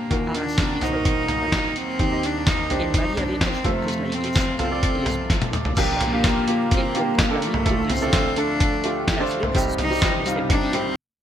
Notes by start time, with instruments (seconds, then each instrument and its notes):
Already playing: grand piano G2 D3 D4 G4 A#4, cello A#3
0.10 grand piano D#2 A#2 D#3 F#4 A#4, analog synth pad A#2 D#3 F#3 A#3 F#4, kick, closed hi-hat
0.35 cello D4, closed hi-hat
0.58 kick, snare, closed hi-hat
0.81 grand piano D#4 F#4 C5, cello D#4, closed hi-hat, floor tom
0.93 grand piano D#4 F#4 A#4
1.05 kick, closed hi-hat
1.28 closed hi-hat, floor tom
1.52 kick, snare, closed hi-hat
1.76 cello C4, closed hi-hat
1.99 analog synth pad D#2 C3 G3 G4, grand piano D#2 D#3 D#4 G4 C5, kick, closed hi-hat
2.11 grand piano D#4 G4 D#5
2.23 cello D4, closed hi-hat
2.47 cello D#4, kick, snare, closed hi-hat
2.70 cello D4, grand piano D#4 G4 C5, closed hi-hat, floor tom
2.94 cello D#4, kick, closed hi-hat
3.17 cello D4, closed hi-hat, floor tom
3.41 cello C4, kick, snare, closed hi-hat
3.64 grand piano F2 C3 F4 A4 C5, analog synth pad F3 A3 F4 A4, cello A3, kick, closed hi-hat
3.88 closed hi-hat
4.12 cello C4, closed hi-hat
4.24 closed hi-hat
4.36 kick, snare, closed hi-hat
4.59 cello C4, grand piano F4 A4 C5, closed hi-hat, floor tom
4.70 grand piano F4 A4 D5
4.83 kick, closed hi-hat
5.06 closed hi-hat, floor tom
5.30 kick, snare, closed hi-hat
5.41 closed hi-hat, high tom
5.53 closed hi-hat, mid tom
5.65 floor tom
5.77 grand piano A#2 F3 A#3 D4 F4 G4, analog synth pad D3 G3 A#3 F4 A#4, kick, closed hi-hat, crash
6.01 cello A#3, closed hi-hat, floor tom
6.12 grand piano A#3 D4 F4 G4
6.24 kick, snare, closed hi-hat
6.47 grand piano A#3 D4 F4 G4, closed hi-hat
6.71 cello C4, kick, closed hi-hat
6.95 grand piano A#3 D4 F4 G4, cello A#3, closed hi-hat
7.19 kick, snare, closed hi-hat
7.30 grand piano A#3 D4 F4 A4
7.42 cello A3, closed hi-hat
7.54 floor tom
7.65 grand piano D2 A2 A3 D4 F4 A4, analog synth pad F3 A3 A4, kick, closed hi-hat
7.90 cello C4, closed hi-hat, floor tom
8.01 grand piano A3 D4 F4 A4
8.13 kick, snare, closed hi-hat
8.36 grand piano A3 D4 F4 A4, cello D4, closed hi-hat
8.60 kick, closed hi-hat
8.84 grand piano A3 D4 F4 G4, closed hi-hat
9.08 kick, snare, closed hi-hat
9.19 grand piano A3 D4 F4 C5
9.31 closed hi-hat
9.43 floor tom
9.55 grand piano C2 G2 G3 C4 D#4 G4, analog synth pad C3 D#3 G3 D#4 G4, kick, closed hi-hat
9.78 cello D#4, closed hi-hat, floor tom
9.90 grand piano G3 C4 D#4 G4
10.02 kick, snare, closed hi-hat
10.25 grand piano G3 C4 D#4 F4, closed hi-hat
10.50 cello D4, kick, closed hi-hat
10.73 grand piano G3 C4 D#4 G4, cello C4, closed hi-hat